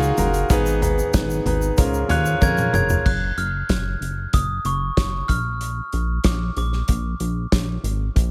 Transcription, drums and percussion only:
0.02 shaker soft
0.18 closed hi-hat medium
0.18 floor tom medium
0.18 shaker medium
0.34 closed hi-hat soft
0.34 shaker soft
0.50 kick loud
0.50 closed hi-hat medium
0.50 shaker medium
0.66 shaker soft
0.82 closed hi-hat medium
0.82 floor tom medium
0.82 shaker medium
0.99 shaker medium
1.14 kick loud
1.14 snare loud
1.14 closed hi-hat medium
1.14 shaker medium
1.30 shaker soft
1.46 closed hi-hat medium
1.46 floor tom medium
1.62 shaker soft
1.78 kick loud
1.78 closed hi-hat loud
1.78 shaker medium
1.94 shaker soft
2.09 closed hi-hat medium
2.09 floor tom medium
2.26 shaker medium
2.42 kick loud
2.42 high tom medium
2.42 shaker medium
2.57 mid tom medium
2.57 shaker soft
2.74 mid tom medium
2.74 shaker soft
2.90 floor tom medium
2.90 shaker soft
3.06 kick medium
3.06 crash medium
3.38 closed hi-hat medium
3.69 kick medium
3.69 snare medium
3.69 closed hi-hat medium
4.02 closed hi-hat medium
4.33 kick medium
4.33 closed hi-hat medium
4.65 closed hi-hat medium
4.97 kick loud
4.97 snare loud
4.97 closed hi-hat medium
5.29 kick medium
5.29 closed hi-hat medium
5.61 closed hi-hat medium
5.93 closed hi-hat medium
6.24 kick medium
6.24 snare loud
6.24 closed hi-hat medium
6.57 closed hi-hat medium
6.73 snare soft
6.88 kick medium
6.88 closed hi-hat medium
7.20 closed hi-hat medium
7.52 kick medium
7.52 snare loud
7.52 closed hi-hat medium
7.84 closed hi-hat medium
8.16 kick medium
8.16 closed hi-hat medium

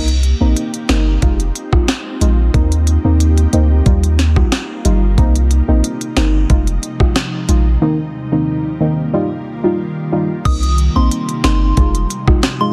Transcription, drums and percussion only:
0.08 closed hi-hat medium
0.23 closed hi-hat medium
0.56 closed hi-hat medium
0.74 closed hi-hat medium
0.89 cross-stick medium
0.89 snare loud
0.89 closed hi-hat medium
1.22 kick medium
1.22 closed hi-hat medium
1.40 closed hi-hat medium
1.55 closed hi-hat medium
1.73 kick loud
1.73 cross-stick loud
1.88 cross-stick medium
1.88 snare loud
1.88 closed hi-hat medium
2.21 closed hi-hat medium
2.54 kick loud
2.54 closed hi-hat medium
2.72 closed hi-hat medium
2.87 closed hi-hat medium
3.20 closed hi-hat medium
3.38 closed hi-hat medium
3.53 closed hi-hat medium
3.86 kick medium
3.86 closed hi-hat medium
4.04 closed hi-hat medium
4.19 snare medium
4.19 closed hi-hat medium
4.36 kick medium
4.36 cross-stick loud
4.52 cross-stick medium
4.52 snare loud
4.52 closed hi-hat medium
4.85 closed hi-hat medium
5.18 kick loud
5.18 closed hi-hat medium
5.35 closed hi-hat medium
5.51 closed hi-hat medium
5.84 closed hi-hat medium
6.01 closed hi-hat medium
6.17 cross-stick loud
6.17 snare loud
6.17 closed hi-hat medium
6.50 kick medium
6.50 closed hi-hat medium
6.67 closed hi-hat medium
6.83 closed hi-hat medium
7.00 kick medium
7.00 cross-stick loud
7.16 cross-stick medium
7.16 snare loud
7.16 closed hi-hat medium
7.49 closed hi-hat medium
10.45 kick loud
10.45 closed hi-hat medium
10.45 crash loud
10.63 closed hi-hat medium
10.78 closed hi-hat medium
11.11 closed hi-hat medium
11.29 closed hi-hat medium
11.44 cross-stick medium
11.44 snare loud
11.44 closed hi-hat medium
11.77 kick loud
11.77 closed hi-hat medium
11.95 closed hi-hat medium
12.10 closed hi-hat medium
12.28 kick medium
12.28 cross-stick loud
12.43 cross-stick medium
12.43 snare loud
12.43 closed hi-hat medium

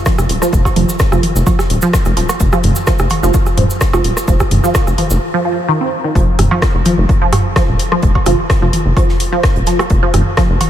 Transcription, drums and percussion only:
0.06 kick loud
0.06 cross-stick medium
0.06 snare loud
0.06 closed hi-hat medium
0.06 cabasa medium
0.18 cross-stick medium
0.18 cabasa soft
0.29 closed hi-hat medium
0.29 open hi-hat medium
0.42 cross-stick medium
0.42 cabasa medium
0.53 kick loud
0.53 closed hi-hat medium
0.53 cabasa medium
0.65 kick medium
0.65 cross-stick soft
0.65 cowbell medium
0.65 cabasa soft
0.76 closed hi-hat medium
0.76 open hi-hat medium
0.76 high tom medium
0.89 cabasa medium
0.99 kick loud
0.99 cross-stick medium
0.99 snare loud
0.99 closed hi-hat medium
0.99 cabasa medium
1.12 cross-stick medium
1.12 cabasa soft
1.23 closed hi-hat medium
1.23 open hi-hat medium
1.23 high tom medium
1.36 cabasa medium
1.47 kick loud
1.47 closed hi-hat medium
1.47 cowbell medium
1.47 cabasa medium
1.59 cross-stick medium
1.59 snare medium
1.59 cabasa soft
1.70 closed hi-hat medium
1.70 open hi-hat medium
1.82 cabasa medium
1.93 kick loud
1.93 cross-stick medium
1.93 snare loud
1.93 closed hi-hat medium
1.93 cabasa medium
2.05 cross-stick soft
2.05 closed hi-hat soft
2.05 cabasa soft
2.17 snare soft
2.17 closed hi-hat medium
2.17 open hi-hat medium
2.29 cross-stick medium
2.29 closed hi-hat soft
2.29 cowbell medium
2.29 cabasa medium
2.40 kick loud
2.40 closed hi-hat medium
2.40 cabasa medium
2.53 cross-stick medium
2.53 cabasa soft
2.63 closed hi-hat medium
2.63 mid tom medium
2.63 open hi-hat medium
2.63 high tom medium
2.76 cabasa medium
2.87 kick loud
2.87 cross-stick medium
2.87 snare loud
2.87 closed hi-hat medium
2.87 cabasa medium
2.99 cross-stick medium
2.99 cabasa soft
3.10 closed hi-hat medium
3.10 open hi-hat medium
3.10 high tom medium
3.10 cowbell medium
3.24 cabasa medium
3.34 kick loud
3.34 closed hi-hat medium
3.34 cabasa medium
3.46 cross-stick soft
3.46 cabasa soft
3.57 closed hi-hat medium
3.57 mid tom medium
3.57 open hi-hat medium
3.70 cabasa medium
3.81 kick loud
3.81 cross-stick medium
3.81 snare loud
3.81 closed hi-hat medium
3.81 cabasa medium
3.93 cross-stick medium
3.93 cowbell medium
3.93 cabasa soft
4.04 closed hi-hat medium
4.04 open hi-hat medium
4.17 cross-stick medium
4.17 cabasa medium
4.28 kick loud
4.28 closed hi-hat medium
4.28 cabasa medium
4.40 kick medium
4.40 cross-stick medium
4.40 cabasa soft
4.51 closed hi-hat medium
4.51 mid tom medium
4.51 open hi-hat medium
4.51 high tom medium
4.64 cabasa medium
4.74 kick loud
4.74 cross-stick medium
4.74 snare loud
4.74 closed hi-hat medium
4.74 cowbell medium
4.74 cabasa medium
4.87 cross-stick soft
4.87 cabasa soft
4.98 closed hi-hat medium
4.98 open hi-hat medium
4.98 high tom medium
5.10 cabasa medium
6.15 kick loud
6.15 closed hi-hat medium
6.39 cross-stick medium
6.39 closed hi-hat medium
6.39 mid tom medium
6.39 open hi-hat medium
6.39 high tom medium
6.51 cowbell medium
6.62 kick loud
6.62 cross-stick medium
6.62 snare loud
6.62 closed hi-hat medium
6.85 closed hi-hat medium
6.85 open hi-hat medium
6.85 high tom medium
7.09 kick loud
7.09 closed hi-hat medium
7.33 cross-stick medium
7.33 closed hi-hat medium
7.33 mid tom medium
7.33 open hi-hat medium
7.33 cowbell medium
7.56 kick loud
7.56 cross-stick medium
7.56 snare loud
7.56 closed hi-hat medium
7.79 closed hi-hat medium
7.79 open hi-hat medium
7.92 cross-stick medium
8.02 kick loud
8.02 closed hi-hat loud
8.15 kick medium
8.15 cowbell medium
8.26 cross-stick medium
8.26 closed hi-hat medium
8.26 open hi-hat medium
8.26 high tom medium
8.50 kick loud
8.50 cross-stick medium
8.50 snare loud
8.50 closed hi-hat medium
8.73 closed hi-hat medium
8.73 open hi-hat loud
8.73 high tom medium
8.97 kick loud
8.97 closed hi-hat medium
8.97 cowbell medium
9.09 snare medium
9.20 closed hi-hat medium
9.20 open hi-hat loud
9.43 kick loud
9.43 cross-stick loud
9.43 snare loud
9.43 closed hi-hat medium
9.56 closed hi-hat soft
9.66 snare soft
9.66 closed hi-hat medium
9.66 open hi-hat medium
9.79 cross-stick medium
9.79 closed hi-hat soft
9.79 cowbell medium
9.90 kick loud
9.90 closed hi-hat medium
10.14 cross-stick medium
10.14 closed hi-hat medium
10.14 mid tom medium
10.14 open hi-hat loud
10.14 high tom medium
10.37 kick loud
10.37 cross-stick medium
10.37 snare loud
10.37 closed hi-hat medium
10.61 closed hi-hat medium
10.61 open hi-hat loud
10.61 high tom medium
10.61 cowbell medium

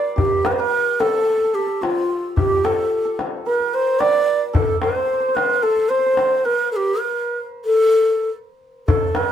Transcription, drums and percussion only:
0.18 tombak dum medium
0.45 tombak tek medium
1.00 tombak tek medium
1.41 tombak ka soft
1.83 tombak tek medium
2.37 tombak dum medium
2.65 tombak tek medium
3.19 tombak tek medium
3.60 tombak ka soft
4.01 tombak tek medium
4.55 tombak dum medium
4.82 tombak tek medium
5.37 tombak tek medium
5.77 tombak ka soft
6.17 tombak tek medium
8.88 tombak dum medium
9.15 tombak tek medium

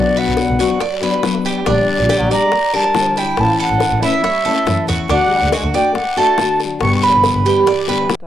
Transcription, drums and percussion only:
0.37 high bongo medium
0.37 short guiro medium
0.59 high bongo soft
0.59 short guiro medium
0.80 high bongo medium
0.80 long guiro medium
1.01 high bongo soft
1.23 high bongo medium
1.23 low bongo medium
1.23 short guiro medium
1.45 high bongo soft
1.45 short guiro medium
1.66 high bongo medium
1.66 long guiro medium
2.09 high bongo medium
2.09 short guiro medium
2.31 high bongo soft
2.31 short guiro medium
2.52 high bongo medium
2.52 long guiro medium
2.73 high bongo soft
2.95 high bongo medium
2.95 low bongo medium
2.95 short guiro medium
3.16 high bongo soft
3.16 short guiro medium
3.37 high bongo medium
3.37 long guiro medium
3.80 high bongo medium
3.80 short guiro medium
4.02 high bongo soft
4.02 short guiro medium
4.24 high bongo medium
4.24 long guiro medium
4.46 high bongo soft
4.67 high bongo medium
4.67 low bongo medium
4.67 short guiro medium
4.88 high bongo soft
4.88 short guiro medium
5.09 high bongo medium
5.09 long guiro medium
5.52 high bongo medium
5.52 short guiro medium
5.74 high bongo soft
5.74 short guiro medium
5.95 high bongo medium
5.95 long guiro medium
6.17 high bongo soft
6.38 high bongo medium
6.38 low bongo medium
6.38 short guiro medium
6.60 high bongo soft
6.60 short guiro medium
6.81 high bongo medium
6.81 long guiro medium
7.23 high bongo medium
7.23 short guiro medium
7.45 high bongo soft
7.45 short guiro medium
7.67 high bongo medium
7.67 long guiro medium
7.88 high bongo soft
8.10 high bongo medium
8.10 low bongo medium
8.10 short guiro medium

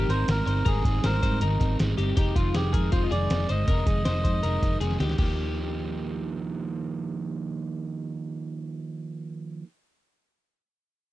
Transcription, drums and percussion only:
0.10 snare soft
0.10 closed hi-hat medium
0.28 snare loud
0.28 closed hi-hat medium
0.48 closed hi-hat medium
0.66 kick loud
0.66 closed hi-hat medium
0.85 kick medium
0.85 closed hi-hat medium
1.04 snare loud
1.04 closed hi-hat medium
1.23 kick medium
1.23 closed hi-hat medium
1.41 closed hi-hat medium
1.61 kick medium
1.61 snare soft
1.61 closed hi-hat medium
1.79 snare medium
1.79 closed hi-hat medium
1.98 closed hi-hat medium
2.17 kick medium
2.17 closed hi-hat medium
2.36 kick medium
2.36 closed hi-hat medium
2.54 snare medium
2.54 closed hi-hat medium
2.74 kick medium
2.74 closed hi-hat medium
2.92 kick medium
2.92 closed hi-hat medium
3.12 snare soft
3.12 closed hi-hat medium
3.30 snare medium
3.30 closed hi-hat medium
3.49 closed hi-hat medium
3.68 kick loud
3.68 closed hi-hat medium
3.87 kick medium
3.87 closed hi-hat medium
4.05 snare medium
4.05 closed hi-hat medium
4.25 kick medium
4.25 closed hi-hat medium
4.43 closed hi-hat medium
4.63 kick medium
4.63 snare soft
4.63 closed hi-hat medium
4.81 snare soft
4.81 closed hi-hat medium
4.91 snare soft
5.00 snare medium
5.00 closed hi-hat medium
5.09 snare medium
5.18 kick medium
5.18 crash medium

